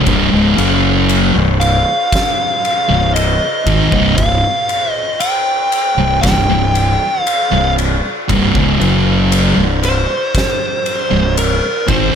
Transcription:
0.06 C1 C2 G2, kick, ride
0.32 C#1 C#2 G#2
0.57 F#1 F#2 C#3 F#3, ride
1.09 ride
1.35 C1 C2 G2
1.60 F5, ride
2.13 kick, snare, ride
2.65 ride
2.89 C1 C2 G2
3.14 D#5, ride
3.66 G#1 G#2 D#3, kick, ride
3.91 C1 C2 G2, kick
4.17 C1 C2 G2 F5, kick, ride
4.69 ride
4.91 D#5
5.20 G5, ride
5.72 ride
5.97 C1 C2 G2
6.23 C1 C2 G2 G5, kick, snare, ride
6.50 C1 C2 G2
6.75 ride
7.23 F5
7.27 ride
7.51 C1 C2 G2
7.78 ride
8.29 C1 C2 G2, kick, ride
8.54 C#1 C#2 G#2, kick
8.80 F#1 F#2 C#3 F#3, ride
9.32 ride
9.57 C1 C2 G2
9.83 C5, ride
10.35 kick, snare, ride
10.86 ride
11.10 C1 C2 G2
11.37 A#4, ride
11.87 G#1 G#2 D#3 C5, kick, ride

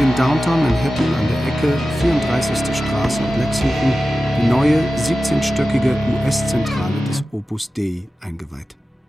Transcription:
Already playing: B1 B2 F#3 B3 D#5
0.44 B2 F#3 B3
0.70 kick
0.96 D#2 B2 F#3 B3 D#5, snare, crash
1.48 B2 F#3 B3
1.77 snare
2.00 C#1 C#2 G#2 C#3 E5, kick, crash
2.53 C#2 G#2 C#3
3.08 G#1 C#2 G#2 C#3, snare
3.60 C#1 C#2 G#2 C#3 E5, kick, crash

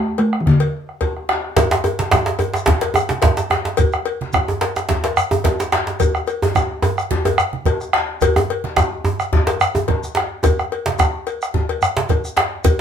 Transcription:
Already playing: A3
0.18 A3, bombo rim, cowbell, djembe slap
0.33 bombo rim
0.40 E3
0.46 D3, bombo rim, bombo low, djembe slap, djembe bass
0.60 cowbell
0.89 bombo rim
1.01 bombo rim, bombo low, cowbell, djembe slap, djembe tone
1.17 bombo rim, djembe slap
1.29 bombo rim, djembe slap
1.44 bombo rim
1.57 bombo low, cowbell, djembe slap, low conga, djembe bass, shekere
1.71 bombo rim, djembe slap, shekere
1.84 cowbell, djembe tone, shekere
1.99 bombo rim, djembe slap, high conga
2.11 bombo rim, bombo low, djembe slap, djembe tone, low conga, shekere
2.26 djembe slap
2.39 bombo rim, cowbell, djembe tone, shekere
2.53 bombo rim, djembe slap, shekere
2.66 bombo low, djembe slap, djembe bass, low conga
2.81 cowbell, djembe slap
2.94 bombo rim, djembe tone, high conga, shekere
3.09 bombo rim, djembe slap, high conga
3.22 bombo low, cowbell, djembe slap, djembe tone, low conga, shekere
3.37 bombo rim, djembe slap, shekere
3.50 bombo rim, djembe slap, djembe tone
3.65 djembe slap
3.77 bombo low, cowbell, low conga, djembe bass, shekere
3.92 bombo rim, shekere
4.06 cowbell
4.21 bombo rim, djembe slap, high conga
4.33 bombo rim, bombo low, djembe tone, low conga, shekere
4.48 djembe tone
4.61 cowbell, djembe slap, shekere
4.76 bombo rim, djembe slap, shekere
4.89 bombo low, djembe slap, low conga, djembe bass
5.04 cowbell, djembe slap
5.16 bombo rim, high conga, shekere
5.31 bombo rim, djembe tone, high conga
5.44 bombo low, cowbell, djembe slap, djembe tone, low conga, shekere
5.60 bombo rim, djembe slap, shekere
5.72 bombo rim, djembe slap
5.87 djembe slap
6.00 bombo low, cowbell, low conga, djembe bass, shekere
6.15 bombo rim, shekere
6.27 cowbell, shekere
6.42 bombo rim, djembe slap, djembe tone
6.55 bombo rim, bombo low, djembe tone, low conga, shekere
6.82 bombo rim, cowbell, djembe tone, shekere
6.98 bombo rim, shekere
7.11 bombo low, djembe slap, low conga, djembe bass
7.25 cowbell, djembe tone
7.38 bombo rim, high conga, shekere
7.53 bombo rim, high conga
7.65 bombo low, cowbell, djembe tone, low conga, shekere
7.81 bombo rim, shekere
7.93 bombo rim, djembe slap
8.09 djembe slap
8.21 bombo rim, bombo low, cowbell, high conga, low conga, djembe bass, shekere
8.36 bombo rim, djembe tone
8.49 cowbell, high conga
8.64 bombo rim, djembe slap, high conga
8.76 bombo rim, bombo low, djembe slap, djembe tone, low conga, shekere
9.05 djembe tone, high conga, shekere
9.20 bombo rim, high conga, shekere
9.33 bombo rim, bombo low, djembe slap, high conga, djembe bass, low conga
9.47 bombo rim, cowbell, djembe slap, shekere
9.61 bombo rim, shekere
9.75 bombo rim, djembe tone, high conga, shekere
9.88 bombo low, cowbell, djembe tone, low conga
10.03 bombo rim, high conga, shekere
10.15 bombo rim, djembe slap
10.43 bombo low, cowbell, djembe tone, djembe bass, low conga, shekere
10.59 bombo rim, shekere
10.72 cowbell
10.86 bombo rim, djembe slap, high conga
10.99 bombo rim, bombo low, djembe tone, low conga, shekere
11.27 bombo rim, cowbell, shekere
11.42 bombo rim, shekere
11.54 bombo low, djembe slap, djembe bass, low conga
11.69 cowbell
11.82 bombo rim, high conga, shekere
11.97 bombo rim, djembe slap, high conga
12.09 bombo low, cowbell, djembe tone, low conga, shekere
12.25 bombo rim, shekere
12.37 bombo rim, djembe slap
12.52 djembe slap
12.64 bombo low, cowbell, low conga, djembe bass, shekere

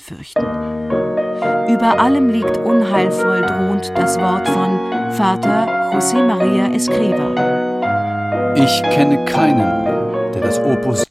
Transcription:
0.36 D#2 D#5
0.90 F#3 A#3 D#4 C#5
1.17 D#5
1.42 F#3 A#3 D#4 F5
1.92 F#2 D#5
2.42 F#3 A#3 D#4 C#5
2.69 C#5
2.94 F#3 A#3 D#4 D#5
3.18 A#4
3.43 F#2 F#5
3.95 F#3 A#3 C#4 F5
4.19 F#5
4.46 F#3 A#3 C#4 G#5
4.92 A#2 F#5
5.43 F#3 C#4 F5
5.68 F5
5.92 F#3 C#4 F#5
6.15 C#5
6.40 B2 D#5
6.88 F#3 B3 D#4 C#5
7.12 D#5
7.37 F#3 B3 D#4 F#5
7.82 G#2 F5
8.32 F3 B3 D#4 D#5
8.60 F5
8.84 F3 B3 D#4 G#5
9.34 A2 F3 C4 D#4 G5
9.60 F5
9.86 A#2 F#3 A#3 D#4 D#5
10.14 C#5
10.42 A#2 G#3 A#3 F4 D5
10.69 D5
10.98 D#3 A#3 F#4 D5

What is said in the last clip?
fürchten. Über allem liegt unheilvoll drohend das Wort von Vater José María Escriva. Ich kenne keinen, der das Opus